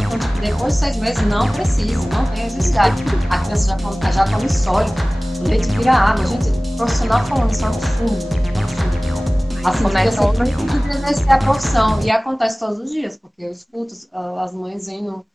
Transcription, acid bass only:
0.11 C3
0.22 F2
0.35 F2
0.46 D#2
0.58 C3
1.17 F2
1.30 C3
1.41 G#2
1.54 C3
1.65 F2
1.78 F2
1.88 D#2
2.01 C3
2.60 F2
2.73 C3
2.83 G#2
2.96 C3
3.07 F2
3.20 F2
3.31 D#2
3.44 C3
4.02 F2
4.15 C3
4.26 G#2
4.39 C3
4.50 F2
4.63 F2
4.74 D#2
4.87 C3
5.45 F2
5.58 F3
5.69 G#2
5.82 C3
5.93 F2
6.06 F2
6.17 D#2
6.30 C3
6.88 F2
7.01 F3
7.12 G#2
7.25 C3
7.36 F2
7.49 F2
7.60 D#2
7.73 C3
8.31 F2
8.44 F3
8.55 G#2
8.68 C3
8.79 F2
8.92 F2
9.03 D#2
9.16 C3
9.74 F2
9.87 F3
9.98 G#2
10.11 C3
10.22 F2
10.35 F2
10.46 D#2
10.59 C3
11.17 F2
11.30 F3
11.41 G#2
11.64 F2
11.78 F2
11.88 D#2
12.01 C3

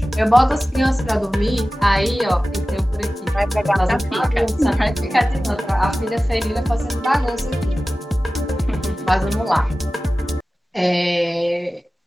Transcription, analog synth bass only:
0.02 D2
0.13 D2
0.51 D2
0.61 D2
0.75 D2
0.99 D2
1.09 D2
1.48 C2
1.58 D2
1.96 D2
2.06 D2
2.44 D2
2.55 D2
2.69 D2
2.93 D2
3.03 D2
3.41 C2
3.51 D2
3.89 D2
4.00 D2
4.38 D2
4.48 D2
4.62 D2
4.86 D2
4.97 D2
5.35 C2
5.45 D2
5.83 D2
5.93 D2
6.31 D2
6.42 D2
6.56 D2
6.80 D2
6.90 D2
7.38 D1
7.52 F2
7.77 D2
7.87 D2
8.25 D2
8.35 D2
8.49 D2
8.73 D2
8.84 D2
9.22 C2
9.32 D2
9.70 D2
9.80 D2
10.19 D2
10.29 D2

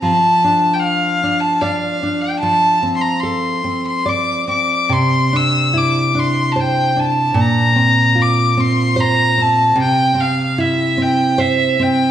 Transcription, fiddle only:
0.00 A5
0.74 G5
0.79 F5
1.40 A5
1.61 F5
2.21 G5
2.39 A5
2.96 C6
3.01 A#5
3.20 C6
3.87 C6
4.09 D6
4.49 D6
4.93 C6
5.36 E6
5.78 D6
6.19 C6
6.52 A5
6.60 G5
7.00 A5
7.40 A#5
8.22 D6
8.60 C6
9.00 A#5
9.41 A5
9.81 G5
10.21 F5
10.60 E5
11.02 G5
11.40 E5
11.82 G5

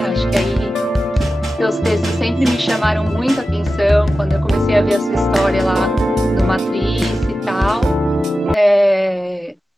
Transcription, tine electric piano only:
Already playing: A3 A#3 C4 F4 C5 D5 E5
0.75 D5
1.58 C4 E4 F4
4.49 A#3 C4 D4 F4
4.53 A4
5.13 A#3 C4 D4 F4 A4
5.73 A3 C4 D4 F4
5.78 B4
5.84 C5
7.82 F3 C4 D4 E4 A4
8.46 C4 D4 E4 F4
8.50 A4

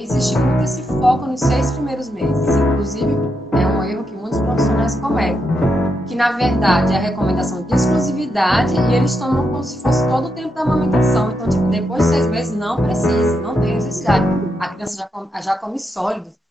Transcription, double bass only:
0.10 B1
0.36 B1
0.89 F#1
1.43 C#2
2.22 G#1
2.48 C#2
3.01 G#1
3.54 C#2
4.33 C#2
4.58 C#2
5.12 C#2
5.63 F#1
6.42 C#2
6.68 F#1
7.19 C#2
7.72 B1
8.51 F#1
8.77 B1
9.32 F#1
9.86 B1
10.66 F#1
10.92 B1
11.45 F#1
11.99 E2
12.77 B1
13.04 E2
13.55 B1
14.08 F#1

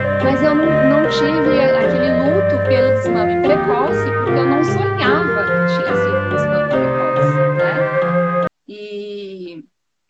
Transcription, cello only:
Already playing: G2
0.24 D#2
0.63 D2
1.04 C2
1.44 D#2
1.85 F2
2.25 G2
2.65 G#2
3.06 F2
3.46 D#2
3.86 G#2
4.26 C3
4.67 G#2
5.06 F2
5.47 F3
5.89 G2
6.31 D2
6.73 C3
7.16 D3
7.59 D#3
8.01 F3
8.44 D#3

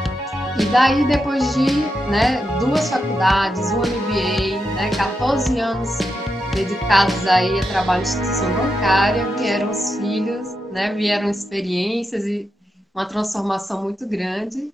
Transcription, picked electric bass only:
0.05 F#1
0.32 F#1
0.46 F#1
0.59 F#1
0.86 F#1
1.00 F#1
1.14 C#2
1.41 C#2
1.54 C#2
1.68 C#2
1.95 G#1
2.08 C#2
2.22 G#1
2.49 C#2
2.62 C#2
2.76 A#2
3.03 A#2
3.16 A#2
3.30 G#1
3.57 G#2
3.70 G#1
3.84 G#1
4.11 G#1
4.24 G#2
4.38 G#1
4.65 G#1
4.78 G#1
4.92 G#1
5.19 G#1
5.32 G#1
5.46 A#1
5.73 A#1
5.86 A#1
6.00 A#1
6.26 A#2
6.41 A#1
6.53 A#2
6.81 A#1
6.94 A#1
7.08 A#1
7.35 A#2
7.48 A#1
7.62 G#1

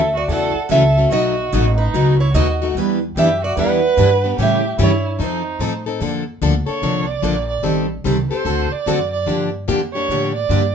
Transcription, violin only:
Already playing: A4
0.15 F#4
0.31 A4
0.71 A4
1.11 F#4
1.78 D#4
2.19 E4
2.33 F#4
3.16 G4
3.44 F#4
3.59 B4
4.40 G4
4.80 E4
5.21 D#4
6.67 C#5
7.07 D5
7.49 D5
8.31 C5
8.72 D5
9.13 D5
9.93 C#5
10.36 D5

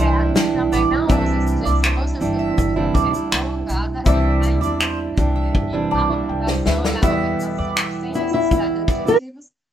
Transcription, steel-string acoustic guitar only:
Already playing: E3
0.00 G3 D4 E4
0.34 E3 G3 D4 E4
1.08 C3 E3 G3 D4 E4
1.64 G3 D4 E4
2.20 E3 G3 D4 E4
2.76 C3 E3 G3 D4 E4
3.13 G3 D4 E4
4.06 C3 E3 G3 D4 E4
4.61 G3 D4 E4
5.17 E3 G3 D4 E4
5.73 C3 E3 G3 D4 E4
6.10 G3 D4 E4
7.03 E2 B2 E3 G3 B3 E4
8.13 E3 G3 B3 E4
8.88 E3 G3 B3 E4
9.06 E3 G3 B3 E4

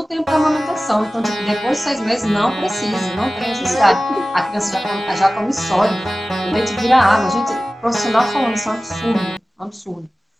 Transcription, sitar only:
0.27 C#4
0.52 E4
0.75 E4
0.99 E4
1.24 G#3
1.48 G#3
1.73 E4
1.98 E4
2.23 E3
2.46 F#3
2.70 G#3
2.93 F#3
3.17 G#3
3.41 B3
3.65 C#4
4.13 E4
4.37 E4
4.61 E4
4.73 B3
4.85 G#3
5.08 E4
5.57 E3
5.81 F#3
6.05 G#3
6.30 F#3
6.53 G#3
6.77 B3
7.01 C#4
7.48 E4
7.94 G#3
8.19 G#3
8.67 E4
8.91 E3
9.14 F#3

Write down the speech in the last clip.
o tempo da amamentação. Então, tipo, depois de seis meses, não precisa, não tem necessidade. A criança já come, já come sólido, o leite vira água. Gente, profissional falando isso é um absurdo, um absurdo.